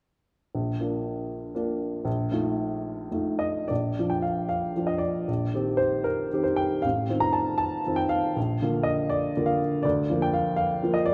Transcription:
0.55 0.80 A#1 soft
0.80 1.51 A#3 soft
0.80 1.52 D4 soft
0.80 1.52 F4 soft
1.55 2.02 A#3 soft
1.55 2.02 D4 soft
1.55 2.02 F4 soft
2.05 2.31 A#1 medium
2.32 3.08 A3 soft
2.32 3.08 D#4 soft
2.32 3.09 F4 soft
3.11 3.65 A3 soft
3.11 3.65 D#4 soft
3.11 3.66 F4 soft
3.39 3.69 D#5 medium
3.68 3.96 A#1 soft
3.68 4.10 D5 medium
3.99 4.73 F3 soft
3.99 4.73 D4 soft
3.99 4.73 F4 soft
4.10 4.23 G5 medium
4.22 4.47 F5 medium
4.49 4.88 F5 medium
4.76 5.24 F3 soft
4.76 5.24 D4 soft
4.76 5.25 F4 soft
4.87 5.01 D#5 medium
4.98 5.78 D5 medium
5.28 5.53 A#1 soft
5.54 6.28 D#3 soft
5.54 6.28 C4 soft
5.54 6.29 G4 soft
5.77 6.05 C5 medium
6.04 6.44 A#4 medium
6.33 6.80 D#3 soft
6.33 6.80 C4 soft
6.33 6.80 G4 soft
6.44 6.57 C5 medium
6.56 6.83 G5 medium
6.82 7.09 A1 soft
6.82 7.21 F5 medium
7.09 7.82 D#3 soft
7.09 7.81 C4 soft
7.09 7.82 F4 soft
7.20 7.34 A#5 medium
7.33 7.56 A5 medium
7.58 7.97 A5 medium
7.86 8.33 D#3 soft
7.86 8.33 C4 soft
7.86 8.33 F4 soft
7.96 8.10 G5 medium
8.09 8.86 F5 medium
8.36 8.61 A#1 soft
8.62 9.32 D3 soft
8.62 9.32 A#3 soft
8.62 9.32 F4 soft
8.83 9.10 D#5 medium
9.10 9.47 D5 medium
9.37 9.81 D3 soft
9.37 9.81 A#3 soft
9.37 9.81 F4 soft
9.46 9.59 F5 medium
9.83 10.09 D2 medium
9.83 10.21 D5 medium
10.10 10.80 F3 soft
10.10 10.80 A#3 soft
10.10 10.80 F4 soft
10.22 10.34 G5 medium
10.34 10.55 F5 medium
10.56 10.94 F5 medium
10.83 11.13 F3 soft
10.83 11.13 A#3 soft
10.83 11.13 F4 soft
10.94 11.07 D#5 medium
11.06 11.13 D5 medium

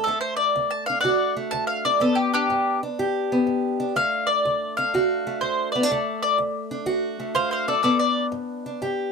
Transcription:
0.04 0.52 D2 medium
0.04 0.20 A4 medium
0.08 1.35 A3 medium
0.21 0.36 C5 medium
0.36 0.69 D5 medium
0.56 1.00 D2 medium
0.71 0.86 A5 medium
0.86 1.85 D4 medium
0.86 1.00 F5 medium
1.01 1.49 D2 medium
1.01 1.32 D5 medium
1.01 1.33 F#5 medium
1.05 1.99 F#4 medium
1.37 1.99 A3 medium
1.51 1.98 D2 medium
1.51 1.67 A5 loud
1.67 1.83 F5 medium
1.85 2.83 D4 medium
1.85 2.00 D5 medium
2.00 2.46 G2 medium
2.00 3.31 B3 medium
2.00 2.17 A4 medium
2.15 2.32 G4 medium
2.34 2.78 D4 medium
2.34 2.81 G4 loud
2.50 2.95 G2 medium
2.83 3.79 D4 medium
2.99 3.44 G2 medium
2.99 3.93 G4 medium
3.32 3.94 B3 medium
3.47 3.92 G2 medium
3.80 4.78 D4 medium
3.96 4.41 D2 medium
3.96 5.25 A3 medium
3.96 4.27 F5 loud
4.27 4.74 D5 medium
4.45 4.90 D2 medium
4.77 5.75 D4 medium
4.77 5.39 F5 medium
4.94 5.38 D2 medium
4.94 5.88 F#4 medium
5.27 5.88 A3 medium
5.41 5.86 D2 medium
5.41 5.71 C5 medium
5.72 5.83 B3 medium
5.72 6.19 D5 medium
5.83 5.90 D4 medium
5.91 6.35 D2 medium
5.91 7.18 A3 medium
6.23 6.37 D5 medium
6.38 6.83 D2 medium
6.71 7.68 D4 medium
6.86 7.31 D2 medium
6.86 7.81 F#4 medium
7.20 7.81 A3 medium
7.34 7.80 D2 medium
7.34 7.50 C5 medium
7.34 7.51 F5 medium
7.51 7.66 C5 medium
7.51 7.67 F5 medium
7.68 8.66 D4 medium
7.68 7.82 A4 medium
7.68 7.83 D5 medium
7.83 8.28 G2 medium
7.83 9.12 B3 medium
7.83 7.98 A4 medium
7.83 7.98 D5 medium
7.99 8.25 D5 loud
8.32 8.77 G2 medium
8.66 9.12 D4 medium
8.82 9.12 G2 medium
8.82 9.12 G4 medium

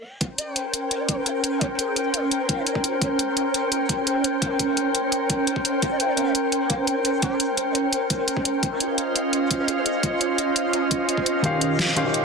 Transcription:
0.21 8.59 C#4 medium
0.21 8.59 A#4 medium
0.21 8.59 C5 medium
0.21 8.59 G5 medium
0.21 kick loud
0.21 closed hi-hat medium
0.38 closed hi-hat medium
0.56 closed hi-hat medium
0.74 closed hi-hat medium
0.91 closed hi-hat medium
1.09 kick loud
1.09 closed hi-hat medium
1.26 closed hi-hat medium
1.44 closed hi-hat medium
1.61 kick loud
1.61 closed hi-hat medium
1.79 closed hi-hat medium
1.96 closed hi-hat medium
2.14 closed hi-hat medium
2.31 closed hi-hat medium
2.49 kick loud
2.49 closed hi-hat medium
2.67 closed hi-hat medium
2.75 kick medium
2.84 closed hi-hat medium
3.02 kick loud
3.02 closed hi-hat medium
3.19 closed hi-hat medium
3.37 closed hi-hat medium
3.54 closed hi-hat medium
3.72 closed hi-hat medium
3.89 kick loud
3.89 closed hi-hat medium
4.07 closed hi-hat medium
4.24 closed hi-hat medium
4.42 kick loud
4.42 closed hi-hat medium
4.59 kick medium
4.59 closed hi-hat medium
4.77 closed hi-hat medium
4.95 closed hi-hat medium
5.12 closed hi-hat medium
5.30 kick loud
5.30 closed hi-hat medium
5.47 closed hi-hat medium
5.56 kick medium
5.65 closed hi-hat medium
5.82 kick loud
5.82 closed hi-hat medium
6.00 closed hi-hat medium
6.17 closed hi-hat medium
6.35 closed hi-hat medium
6.52 closed hi-hat medium
6.70 kick loud
6.70 closed hi-hat medium
6.87 closed hi-hat medium
7.05 closed hi-hat medium
7.22 kick loud
7.22 closed hi-hat medium
7.40 closed hi-hat medium
7.57 closed hi-hat medium
7.75 closed hi-hat medium
7.93 closed hi-hat medium
8.10 kick medium
8.10 closed hi-hat medium
8.28 closed hi-hat medium
8.37 kick medium
8.45 closed hi-hat medium
8.63 12.24 C#4 medium
8.63 12.24 F4 medium
8.63 12.24 C5 medium
8.63 12.24 D#5 medium
8.63 12.24 F5 medium
8.63 kick loud
8.63 closed hi-hat medium
8.80 closed hi-hat medium
8.98 closed hi-hat medium
9.16 closed hi-hat medium
9.33 closed hi-hat medium
9.51 kick medium
9.51 closed hi-hat medium
9.68 closed hi-hat medium
9.86 closed hi-hat medium
10.03 kick loud
10.03 closed hi-hat medium
10.21 closed hi-hat medium
10.38 closed hi-hat medium
10.56 closed hi-hat medium
10.73 closed hi-hat medium
10.91 kick medium
10.91 closed hi-hat medium
11.09 closed hi-hat medium
11.17 kick medium
11.26 closed hi-hat medium
11.42 11.94 D#3 medium
11.42 11.94 C#4 medium
11.42 11.94 G4 medium
11.42 11.95 C5 medium
11.42 11.95 F5 medium
11.42 kick loud
11.42 closed hi-hat medium
11.61 closed hi-hat medium
11.79 snare loud
11.79 closed hi-hat medium
11.96 12.02 D#3 medium
11.96 12.03 C#4 medium
11.96 12.03 G4 medium
11.96 12.03 C5 medium
11.96 12.04 F5 medium
11.96 closed hi-hat medium
12.04 12.24 D#3 medium
12.04 12.24 C#4 medium
12.04 12.24 G4 medium
12.04 12.24 C5 medium
12.04 12.24 F5 medium
12.14 closed hi-hat medium

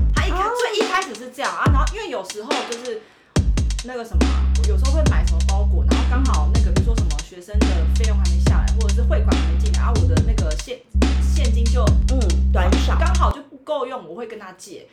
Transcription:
0.17 kick medium
0.17 closed hi-hat medium
0.59 closed hi-hat medium
0.81 snare loud
1.02 closed hi-hat medium
1.15 closed hi-hat soft
1.44 open hi-hat medium
1.66 kick loud
1.87 closed hi-hat medium
2.30 closed hi-hat medium
2.51 snare loud
2.72 closed hi-hat medium
2.85 closed hi-hat soft
3.36 3.48 C2 loud
3.36 kick loud
3.36 closed hi-hat medium
3.57 kick medium
3.57 closed hi-hat medium
3.70 closed hi-hat medium
3.79 closed hi-hat medium
4.13 5.81 C2 medium
4.21 snare loud
4.21 closed hi-hat medium
4.55 closed hi-hat medium
4.64 closed hi-hat medium
4.85 open hi-hat loud
5.06 kick loud
5.06 closed hi-hat medium
5.27 closed hi-hat medium
5.40 closed hi-hat medium
5.49 closed hi-hat medium
5.83 6.75 C2 medium
5.91 snare loud
5.91 closed hi-hat medium
6.25 closed hi-hat medium
6.34 closed hi-hat medium
6.55 kick medium
6.55 open hi-hat medium
6.76 6.88 C2 loud
6.76 kick loud
6.76 closed hi-hat medium
6.98 kick medium
6.98 closed hi-hat medium
7.11 closed hi-hat medium
7.19 closed hi-hat medium
7.53 9.22 C2 loud
7.61 snare loud
7.61 closed hi-hat medium
7.96 closed hi-hat medium
8.04 closed hi-hat medium
8.25 open hi-hat medium
8.46 kick loud
8.46 closed hi-hat medium
8.68 closed hi-hat medium
8.81 closed hi-hat medium
8.89 closed hi-hat medium
9.23 9.31 C2 loud
9.32 9.95 C2 medium
9.32 snare loud
9.32 closed hi-hat medium
9.66 closed hi-hat medium
9.74 closed hi-hat medium
9.96 10.16 F2 loud
9.96 kick medium
9.96 open hi-hat medium
10.17 10.29 C2 loud
10.17 kick loud
10.17 closed hi-hat medium
10.38 kick medium
10.38 closed hi-hat medium
10.51 closed hi-hat soft
10.59 closed hi-hat medium
10.94 12.62 C2 loud
11.02 snare loud
11.02 closed hi-hat medium
11.36 closed hi-hat medium
11.45 closed hi-hat medium
11.66 open hi-hat medium
11.87 kick loud
11.87 closed hi-hat medium
12.09 closed hi-hat medium
12.21 closed hi-hat soft
12.30 closed hi-hat medium
12.64 13.31 C2 loud
12.72 snare loud
12.72 closed hi-hat medium
13.06 closed hi-hat medium
13.15 closed hi-hat medium

